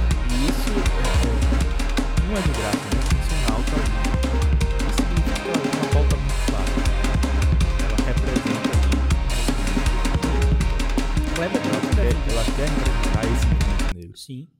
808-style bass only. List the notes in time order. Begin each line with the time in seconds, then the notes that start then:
0.11 D#1
0.86 D#1
1.14 A#1
1.42 A#1
1.61 D#1
2.92 F#1
3.11 F1
3.86 F1
4.14 C2
4.42 C2
4.61 F1
5.92 C2
6.11 F1
6.86 F1
7.15 C2
7.42 C2
7.61 F1
8.74 C2
9.11 D#1
9.86 D#1
10.15 A#1
10.42 A#1
10.60 D#1
11.92 A#1
12.11 D#1
12.86 D#1
13.14 A#1
13.42 A#1
13.61 D#1